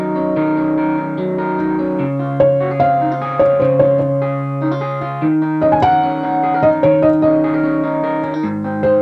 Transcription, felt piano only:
Already playing: D#5
2.40 C#5
2.80 F5
3.39 C#5
3.60 C5
3.79 C#5
3.99 C#5
5.61 D#5
5.72 G#5
5.82 F#5
6.63 D#5
6.83 C#5
7.02 D#5
7.22 D#5
8.83 C5

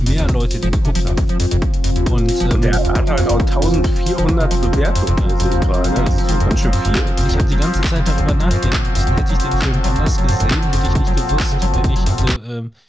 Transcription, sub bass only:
0.06 F1
0.18 F1
0.40 F1
0.63 F1
0.95 F1
1.07 F1
1.29 F1
1.51 F1
1.84 F1
1.96 F1
2.18 F1
2.40 F1
2.73 F1
2.85 F1
3.07 F1
3.29 F1
3.62 F1
3.74 F1
3.96 F1
4.18 F1
4.51 F1
4.62 F1
4.85 F1
5.07 F1
5.40 F1
5.51 F1
5.74 F1
5.96 F1
6.29 F1
6.40 F1
6.62 F#1
6.85 F#1
7.17 F#1
7.29 F#1
7.51 F#1
7.74 F#1
8.06 F#1
8.18 F#1
8.40 F#1
8.62 F#1
8.95 F#1
9.07 F#1
9.29 F#1
9.51 F#1
9.84 F#1
9.96 F#1
10.18 F#1
10.40 F#1
10.73 F#1
10.85 F#1
11.07 F#1
11.29 F#1
11.62 F#1
11.74 F#1
11.96 F#1
12.18 F#1

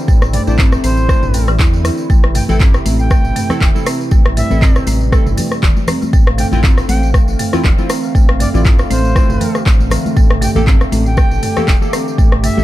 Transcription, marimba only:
0.08 A3
0.34 A3
0.59 C4
0.84 C4
1.09 A3
1.34 A3
1.48 E3
1.60 E4
1.85 E4
2.10 A3
2.35 A3
2.60 C4
2.86 C4
3.11 A3
3.36 A3
3.61 E3
3.86 C4
4.12 A3
4.37 A3
4.62 C4
4.87 C4
5.12 A3
5.38 A3
5.63 E3
5.88 C4
6.13 A3
6.38 A3
6.64 C4
6.89 C4
7.14 A3
7.39 A3
7.64 E3
7.90 C4
8.15 A3
8.40 A3
8.65 C4
8.90 C4
9.16 A3
9.41 A3
9.66 E3
9.91 C4
10.17 A3
10.42 A3
10.67 C4
10.92 C4
11.18 A3
11.43 A3
11.68 E3
11.93 C4
12.18 A3
12.44 A3

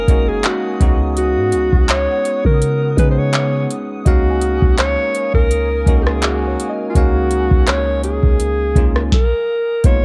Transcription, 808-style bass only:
0.08 F#1
0.80 C#2
1.36 G#2
1.53 C#2
1.73 C#2
2.45 C#3
2.97 C#3
4.06 C#2
4.62 C#2
5.34 C#2
5.86 C#2
6.95 C#2
7.51 C#2
8.23 C#2
8.76 C#2
9.84 G#1

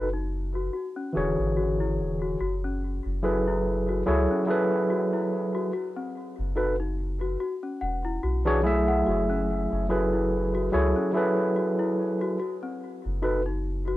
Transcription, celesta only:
Already playing: C4 F#4
0.13 D#4
0.55 F#4
0.73 F#4
0.96 C#4
1.57 F#4
1.80 E4
2.22 F#4
2.41 F#4
2.64 C#4
3.24 F#4
3.48 E4
3.89 F#4
4.07 F#4
4.31 C#4
4.90 F#4
5.13 E4
5.55 F#4
5.73 F#4
5.96 C4
6.57 F#4
6.80 D#4
7.21 F#4
7.40 F#4
7.63 C#4
7.81 F#5
8.05 E4
8.23 F#4
8.46 G#4
8.88 F#5
9.06 F#4
9.30 C#4
9.90 F#4
10.13 E4
10.55 F#4
10.73 F#4
10.96 C#4
11.56 F#4
11.79 E4
12.21 F#4
12.40 F#4
12.63 C4
13.23 F#4
13.46 D#4
13.88 F#4

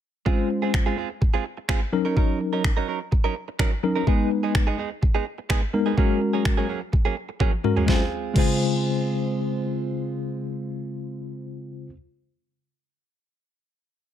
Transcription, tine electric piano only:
0.26 G#3 C#4 F4 C5
1.92 F#3 C#4 D#4 A#4
3.83 F#3 C#4 D#4 A#4
4.07 G#3 B3 D#4 B4
5.73 G#3 B3 D#4 A#4
5.97 G#3 C#4 F#4 A#4
7.64 G#3 C#4 F#4 A#4
7.86 G#3 C#4 F4
7.90 C5
8.34 C#3 G#3 F4 C5

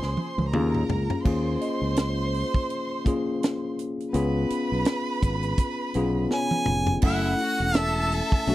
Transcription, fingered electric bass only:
0.02 C#2
0.38 C#2
0.53 D#2
0.89 C#2
1.25 D#2
1.82 C#2
4.14 C#2
4.72 B1
5.22 G#1
5.95 B1
6.68 F1
7.03 F#1
7.60 E1
8.47 B1

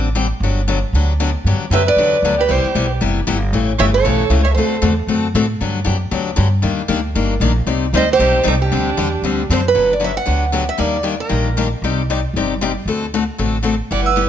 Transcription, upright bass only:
Already playing: A1
0.40 G1
0.93 D2
1.45 G2
1.59 muted upright bass stroke
1.70 F#2
1.96 E2
2.22 D2
2.49 C2
2.65 muted upright bass stroke
2.75 B1
3.01 F#1
3.27 G1
3.53 A1
3.79 G1
4.04 B1
4.30 C#2
4.56 D2
4.82 E2
5.07 F#2
5.34 A2
5.61 G2
5.86 F#2
6.11 D2
6.38 G2
6.64 D#2
6.89 D2
7.15 G1
7.40 A#1
7.66 C2
7.93 D2
8.19 B1
8.46 C2
8.72 D2
8.97 E2
9.22 D2
9.50 F#2
9.75 G1
10.27 D2
10.79 D#2
11.31 A#1
11.82 C2
12.34 G1
12.86 D2
13.39 A1
13.91 G1

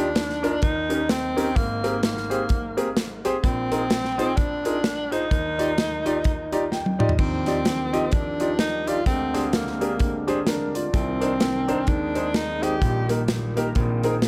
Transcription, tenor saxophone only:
Already playing: D4
0.63 D#4
1.10 C4
1.56 A#3
2.04 A#3
3.43 C4
4.36 D4
5.12 D#4
7.19 C4
8.13 D4
8.60 D#4
8.88 F4
9.07 C4
9.54 A#3
10.94 C4
11.88 D4
12.36 D#4
12.63 G4

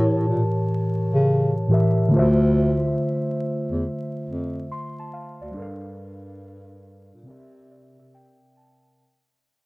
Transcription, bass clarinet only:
Already playing: A2
0.28 A#2
1.14 C#3
2.14 D2
3.71 E2
4.29 F2
5.42 D2
5.57 G2
7.14 A#2
7.29 C3
8.00 C3

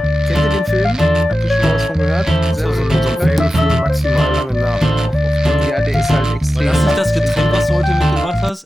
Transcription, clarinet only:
Already playing: D5
0.37 D5
0.68 D5
0.84 F5
1.00 D5
1.33 C5
1.50 C#5
1.98 C#5
2.31 C5
2.63 A4
2.94 C5
3.25 C#5
3.40 E5
3.56 E5
3.89 C5
4.05 D5
4.53 D5
4.84 C5
5.14 D5
5.48 D5
5.79 D5
5.94 F5
6.59 C5
6.87 D5
7.19 D5
7.36 D5
7.52 D5
7.83 G5
8.11 G5
8.16 F5

